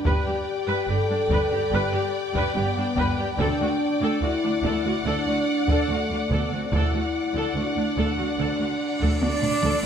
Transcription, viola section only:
0.05 B4
0.27 G4
0.68 B4
0.89 G4
1.10 D4
1.31 B4
1.52 G4
1.74 B4
1.94 G4
2.37 B4
2.57 G4
2.77 D4
2.98 B4
3.19 G4
3.39 A4
3.61 F#4
4.03 A4
4.24 F#4
4.44 D4
4.65 A4
4.86 F#4
5.06 A4
5.27 F#4
5.69 A4
5.90 F#4
6.12 D4
6.31 A4
6.53 F#4
6.74 A4
6.95 F#4
7.37 A4
7.56 F#4
7.77 D4
7.97 A4
8.18 F#4
8.39 A4
8.60 F#4
9.01 A4
9.23 F#4
9.43 D4
9.64 A4

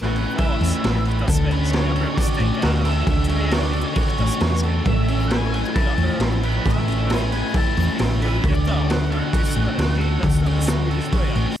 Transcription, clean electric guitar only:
Already playing: A3 C#4 E4 B4
0.19 B4
0.39 E4
0.62 C#4
0.84 E4
1.07 B4
1.30 D3
1.52 C#4
1.73 F#4
1.95 A4
2.19 F#4
2.41 C#4
2.63 F#4
2.85 A4
3.08 D3
3.30 C#4
3.53 F#4
3.74 A4
3.96 F#4
4.18 C#4
4.42 F#4
4.65 A4
4.87 A3
5.10 C#4
5.32 E4
5.54 B4
5.76 E4
5.98 C#4
6.20 E4
6.44 B4
6.66 A3
6.88 C#4
7.11 E4
7.32 B4
7.56 E4
7.77 C#4
8.00 E4
8.23 B4
8.45 D3
8.67 C#4
8.90 F#4
9.12 A4
9.32 F#4
9.55 C#4
9.79 F#4
10.01 A4
10.23 D3
10.46 C#4
10.68 F#4
10.90 A4
11.13 F#4
11.36 C#4

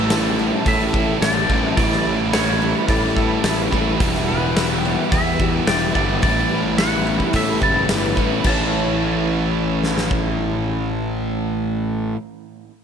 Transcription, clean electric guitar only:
Already playing: A4
0.68 E5
1.22 D5
1.77 D5
2.33 C#5
2.90 D5
3.16 A4
4.28 B4
5.12 E5
5.67 D5
5.95 D5
6.23 D5
6.78 F#5
7.36 E5
7.63 A5
8.46 A5

